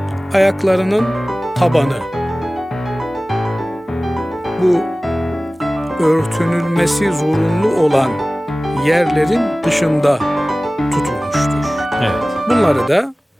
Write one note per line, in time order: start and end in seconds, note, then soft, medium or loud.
0.00 0.37 G5 medium
0.11 0.33 F#1 medium
0.11 0.33 F#2 medium
0.40 0.62 G1 medium
0.40 0.62 G2 medium
0.70 0.92 A1 medium
0.70 0.91 A2 medium
0.99 1.23 B1 medium
0.99 1.23 B2 medium
0.99 1.13 D5 medium
0.99 1.13 D6 medium
1.15 1.28 C5 medium
1.15 1.28 C6 medium
1.28 1.44 G3 medium
1.28 1.44 D4 soft
1.28 1.45 G4 soft
1.28 1.42 B4 medium
1.28 1.42 B5 medium
1.42 1.70 A4 medium
1.42 1.65 A5 medium
1.56 1.81 B1 medium
1.56 1.81 B2 medium
1.72 1.86 B4 medium
1.72 1.86 B5 medium
1.85 2.01 G3 soft
1.85 2.01 D4 soft
1.85 2.02 G4 soft
1.85 1.99 C5 medium
1.85 1.99 C6 medium
2.01 2.14 B4 medium
2.01 2.15 B5 medium
2.13 2.38 E1 medium
2.13 2.38 E2 medium
2.13 2.28 G#4 medium
2.13 2.28 G#5 medium
2.29 2.43 A4 medium
2.29 2.43 A5 medium
2.42 2.58 B3 soft
2.42 2.58 D4 soft
2.42 2.58 E4 soft
2.42 2.56 G#4 medium
2.42 2.57 G#5 medium
2.56 2.84 F#4 medium
2.56 2.80 F#5 medium
2.71 2.96 B1 medium
2.71 2.96 B2 medium
2.86 3.00 G#4 medium
2.86 3.00 G#5 medium
3.00 3.16 B3 soft
3.00 3.17 D4 soft
3.00 3.17 E4 soft
3.00 3.14 B4 medium
3.00 3.15 B5 medium
3.15 3.29 A4 medium
3.15 3.29 A5 medium
3.29 3.54 A1 medium
3.29 3.54 A2 medium
3.29 3.43 G4 medium
3.29 3.44 G5 medium
3.45 3.59 B4 medium
3.45 3.59 B5 medium
3.58 3.75 G3 soft
3.58 3.75 C#4 soft
3.58 3.75 E4 medium
3.58 3.99 A4 medium
3.58 3.93 A5 medium
3.88 4.12 E1 medium
3.88 4.12 E2 medium
4.03 4.16 G4 medium
4.03 4.17 G5 medium
4.16 4.32 G3 soft
4.16 4.33 C#4 soft
4.16 4.33 E4 medium
4.16 4.30 B4 medium
4.16 4.31 B5 medium
4.31 4.45 A4 medium
4.31 4.45 A5 medium
4.44 4.69 A1 medium
4.44 4.69 A2 medium
4.44 4.72 G4 medium
4.44 4.68 G5 medium
4.74 4.90 G3 soft
4.74 4.90 C#4 soft
4.74 4.91 E4 medium
4.74 5.01 F#4 medium
4.74 4.97 F#5 medium
5.03 5.27 E1 medium
5.03 5.27 E2 medium
5.03 5.31 E4 medium
5.03 5.49 E5 medium
5.32 5.48 G3 soft
5.32 5.48 C#4 soft
5.32 5.48 E4 soft
5.60 5.85 D2 medium
5.60 5.85 D3 medium
5.60 5.74 E5 medium
5.60 5.74 E6 loud
5.76 5.89 D5 soft
5.76 5.90 D6 medium
5.89 6.05 F#3 soft
5.89 6.06 C4 soft
5.89 6.06 D4 medium
5.89 6.03 C5 medium
5.89 6.03 C6 medium
6.03 6.31 B4 medium
6.03 6.30 B5 medium
6.18 6.42 A1 medium
6.18 6.43 A2 medium
6.34 6.47 C5 medium
6.34 6.47 C6 medium
6.46 6.63 F#3 soft
6.46 6.63 C4 soft
6.46 6.63 D4 medium
6.46 6.60 D5 medium
6.46 6.61 D6 medium
6.63 6.76 C5 medium
6.63 6.76 C6 medium
6.76 7.00 D2 medium
6.76 7.00 D3 medium
6.76 6.89 A4 medium
6.76 6.90 A5 loud
6.91 7.04 B4 medium
6.91 7.04 B5 medium
7.05 7.21 F#3 soft
7.05 7.21 C4 soft
7.05 7.21 D4 medium
7.05 7.18 A4 medium
7.05 7.19 A5 medium
7.19 7.46 G4 medium
7.19 7.41 G5 medium
7.33 7.57 A1 medium
7.33 7.57 A2 medium
7.49 7.62 A4 medium
7.49 7.62 A5 medium
7.62 7.78 F#3 medium
7.62 7.79 C4 medium
7.62 7.79 D4 medium
7.62 7.76 B4 medium
7.62 7.76 B5 medium
7.77 7.90 A4 medium
7.77 7.91 A5 medium
7.91 8.15 G1 medium
7.91 8.15 G2 medium
7.91 8.04 G4 medium
7.91 8.04 G5 loud
8.06 8.19 B4 medium
8.06 8.19 B5 medium
8.19 8.35 G3 soft
8.19 8.35 B3 medium
8.19 8.36 D4 medium
8.19 8.60 A4 medium
8.19 8.53 A5 loud
8.48 8.72 D2 medium
8.48 8.72 D3 medium
8.64 8.77 G4 medium
8.64 8.77 G5 medium
8.77 8.93 G3 medium
8.77 8.93 B3 soft
8.77 8.93 D4 medium
8.77 8.91 B4 medium
8.77 8.91 B5 medium
8.92 9.05 G4 medium
8.92 9.06 G5 medium
9.06 9.30 D2 medium
9.06 9.30 D3 medium
9.06 9.33 F#4 medium
9.06 9.33 F#5 loud
9.35 9.51 F#3 medium
9.35 9.51 C4 medium
9.35 9.51 D4 medium
9.35 9.62 E4 medium
9.35 9.57 E5 medium
9.63 9.87 A1 medium
9.63 9.87 A2 medium
9.63 9.91 D4 medium
9.63 10.09 D5 medium
9.92 10.08 F#3 medium
9.92 10.08 C4 soft
9.92 10.08 D4 medium
10.20 10.45 G1 medium
10.20 10.45 G2 loud
10.20 10.34 D5 medium
10.20 10.34 D6 loud
10.37 10.49 C5 medium
10.37 10.50 C6 loud
10.49 10.65 G3 medium
10.49 10.65 B3 medium
10.49 10.66 D4 medium
10.49 10.63 B4 medium
10.49 10.63 B5 loud
10.63 10.90 A4 medium
10.63 10.86 A5 loud
10.78 11.02 D2 medium
10.78 11.02 D3 loud
10.93 11.06 B4 medium
10.93 11.06 B5 loud
11.07 11.22 G3 medium
11.07 11.23 B3 medium
11.07 11.23 D4 medium
11.07 11.20 C5 medium
11.07 11.20 C6 loud
11.22 11.35 D5 medium
11.22 11.35 D6 loud
11.34 11.59 D2 loud
11.34 11.59 D3 medium
11.34 11.62 E5 medium
11.34 11.57 E6 loud
11.64 11.80 F#3 medium
11.64 11.80 C4 medium
11.64 11.80 D4 medium
11.64 11.77 D5 medium
11.64 11.78 D6 loud
11.78 11.91 F#5 medium
11.78 11.90 F#6 loud
11.92 12.16 A1 medium
11.92 12.16 A2 medium
11.92 12.05 F#5 loud
11.92 12.06 F#6 loud
12.07 12.21 D5 medium
12.07 12.21 D6 loud
12.21 12.37 F#3 medium
12.21 12.37 C4 medium
12.21 12.38 D4 medium
12.21 12.35 C5 medium
12.21 12.35 C6 loud
12.36 12.50 D5 medium
12.36 12.50 D6 loud
12.50 12.74 G1 medium
12.50 12.74 G2 loud
12.50 12.64 E5 loud
12.50 12.64 E6 loud
12.66 12.78 D5 medium
12.66 12.79 D6 loud
12.78 12.88 G3 medium
12.78 12.88 B3 medium
12.78 12.88 D4 medium
12.78 12.88 C5 medium
12.78 12.88 C6 loud